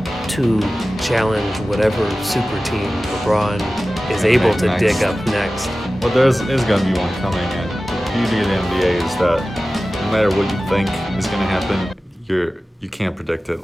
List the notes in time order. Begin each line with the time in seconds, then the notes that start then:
Already playing: B3 F#4 B4 D#5
0.06 B0 B1 F#2 B2, kick, crash
0.24 B0 B1 F#2, kick
0.34 kick
0.43 B0 B1 F#2, crash
0.61 D#1 D#2 A#2 D#3, kick
0.80 B0 B1 F#2, snare, crash
0.99 E1 E2 B2 E3, kick
1.18 B0 B1 F#2, kick, crash
1.36 C1 C2 G2 C3
1.55 B0 B1 F#2, kick, crash
1.73 B0 B1 F#2, kick
1.83 kick
1.92 E1 E2 B2 E3, crash
2.11 G1 G2 D3 G3, kick
2.29 B0 B1 F#2 B2, snare
2.47 C1 C2 G2 C3 G3 C4 C5, high tom
2.66 kick, mid tom
2.84 D#1 D#2 A#2 D#3 B3 F#4 B4 D#5, floor tom
3.02 B0 B1 F#2 B2 B3 F#4 B4 D#5, kick, crash
3.22 B0 B1 F#2
3.41 B0 B1 F#2, crash
3.59 D#1 D#2 A#2 D#3, kick
3.78 B0 B1 F#2, snare, crash
3.88 C5
3.96 E1 E2 B2 E3 D#5, kick
4.05 E5
4.14 B0 B1 F#2 D#5, crash
4.25 E5
4.33 C1 C2 G2 C3 F#5, kick
4.43 G5
4.52 B0 B1 F#2 F#5, kick, crash
4.62 E5
4.71 B0 B1 F#2 F#5
4.79 G5
4.83 E5
4.89 E1 E2 B2 E3 D#5, kick, crash
4.99 C5
5.08 B0 B1 F#2 B4
5.17 A4
5.27 C1 C2 G2 C3 G3 C4 G4 C5, kick, snare, crash
5.64 D#1 D#2 A#2 D#3 B3 F#4 B4 D#5, kick, crash
5.84 B0 B1 F#2
6.02 B0 B1 F#2 B2, kick, crash
6.11 E5
6.20 B0 B1 F#2 F#5
6.30 G5
6.39 B0 B1 F#2 F#5, crash
6.58 D#1 D#2 A#2 D#3, kick
6.67 E5
6.76 B0 B1 F#2 D#5, snare, crash
6.86 E5
6.95 E1 E2 B2 E3 F#5, kick
7.04 G5
7.14 B0 B1 F#2 F#5, crash
7.24 B4
7.32 C1 C2 G2 C3 D#5, kick
7.43 F#5
7.51 B0 B1 F#2 D#5, kick, crash
7.62 C5
7.70 B0 B1 F#2 B4
7.80 A4
7.88 E1 E2 B2 E3 B4, kick, crash
7.98 C5
8.07 G1 G2 D3 G3 D#5, kick
8.18 E5
8.25 B0 B1 F#2 B2 D#5, snare, crash
8.37 C5
8.44 C1 C2 G2 C3 G3 C4 B4 C5, kick
8.54 A4
8.63 G4, crash
8.71 C5
8.78 D#1 D#2 B3 F#4 B4 D#5, kick
8.82 A#2 D#3
8.91 A#5
9.00 B0 B1 F#2 B2 B5, kick, crash
9.09 A5
9.18 B0 B1 F#2 B5
9.23 C6
9.31 B5
9.36 B0 B1 F#2 A5, crash
9.46 G5
9.55 D#1 D#2 A#2 D#3 F#5, kick
9.65 E5
9.74 B0 B1 F#2 D#5, snare, crash
9.84 E5
9.93 E1 E2 B2 E3 F#5, kick
10.03 G5
10.12 B0 B1 F#2 F#5, crash
10.21 B4
10.31 C1 C2 G2 C3, kick
10.49 B0 B1 F#2 F#5, kick, crash
10.60 A5
10.68 B0 B1 F#2 B5
10.80 G5
10.87 E1 E2 B2 E3 F#5, kick, crash
10.98 G5
11.05 B0 B1 F#2 F#5
11.14 E5
11.19 C2 C3 C5 F#5
11.23 C1 G2 C3 G3 C4 G5, kick, snare, crash
11.34 C5
11.45 D#5
11.52 G5
11.60 D#1 D#2 A#2 D#3 B3 F#4 B4 D#5 F#5, kick, crash
11.72 E5
11.80 B0 B1 F#2 D#5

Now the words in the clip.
to challenge whatever super team LeBron Is is able to next. dig up next. Well, there's is going to be one coming, and the beauty of the NBA is that no matter what you think is going to happen, you're you can't predict it.